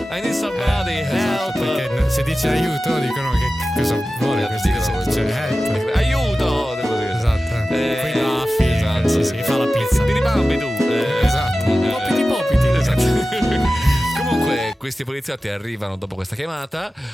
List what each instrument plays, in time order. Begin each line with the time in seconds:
Already playing: violin E5
0.23 steel-string acoustic guitar G#3 B3 C#4 E4, snare, ride
0.45 violin B4
0.67 upright bass F#2, violin F#5, kick, ride
0.95 violin E5
1.11 steel-string acoustic guitar A#3 C#4 E4 F#4, ride
1.40 violin F#5
1.55 steel-string acoustic guitar A#3 C#4 E4 F#4, violin D#5, snare, ride
1.85 violin C#5
1.90 violin B4 C#5
1.99 upright bass B1, violin C#5, kick, ride
2.29 violin D#5
2.43 steel-string acoustic guitar A3 B3 E4 F#4, violin F#5, ride
2.88 steel-string acoustic guitar A3 B3 E4 F#4, snare, ride
3.10 violin B5
3.33 upright bass E2, violin B5, kick, ride
3.62 violin G#5
3.76 steel-string acoustic guitar B3 D4 E4 G#4, ride
4.05 violin A5
4.21 steel-string acoustic guitar B3 D4 E4 G#4, violin G#5, snare, ride
4.43 violin F#5
4.64 upright bass A1, violin G#5, kick, ride
4.94 violin F#5
5.06 steel-string acoustic guitar A3 C#4 E4 G#4, violin E5, ride
5.31 violin D#5
5.50 steel-string acoustic guitar A3 C#4 E4 G#4, violin E5, snare, ride
5.75 violin A4
5.95 upright bass B1, violin E5, kick, ride
6.24 violin D#5
6.39 steel-string acoustic guitar B3 D#4 F#4 A4, ride
6.67 violin E5
6.82 steel-string acoustic guitar B3 D#4 F#4 A4, violin F#5, snare, ride
7.26 upright bass E2, violin E5, kick, ride
7.70 steel-string acoustic guitar B3 D#4 E4 G#4, ride
8.14 steel-string acoustic guitar B3 D#4 E4 G#4, snare, ride
8.38 violin A4
8.59 upright bass E2, violin E5, kick, crash
8.81 violin E5, ride
8.90 violin D#5
9.04 steel-string acoustic guitar B3 C#4 E4 G#4, ride
9.34 violin E5
9.47 steel-string acoustic guitar B3 C#4 E4 G#4, violin C#5, snare, ride
9.78 violin B4
9.92 upright bass C#2, violin B4, kick, ride
10.21 violin C#5
10.35 steel-string acoustic guitar B3 C#4 E4 G#4, violin E5, ride
10.79 steel-string acoustic guitar B3 C#4 E4 G#4, snare, ride
11.00 violin B4
11.23 upright bass F#2, violin F#5, kick, ride
11.45 ride
11.53 violin E5
11.66 steel-string acoustic guitar A#3 C#4 E4 F#4, ride
11.96 violin F#5
12.10 steel-string acoustic guitar A#3 C#4 E4 F#4, violin D#5, snare, ride
12.39 violin C#5
12.54 upright bass B1, violin C#5, kick, ride
12.80 violin E5
12.85 violin D#5
12.97 steel-string acoustic guitar A3 B3 E4 F#4, violin F#5, ride
13.41 upright bass C#2, steel-string acoustic guitar A3 B3 E4 F#4, snare, ride
13.64 upright bass D#2, violin B5
13.86 upright bass E2, violin B5, kick, ride
14.08 ride
14.15 violin G#5
14.30 steel-string acoustic guitar B3 D4 E4 G#4, ride
14.62 violin A5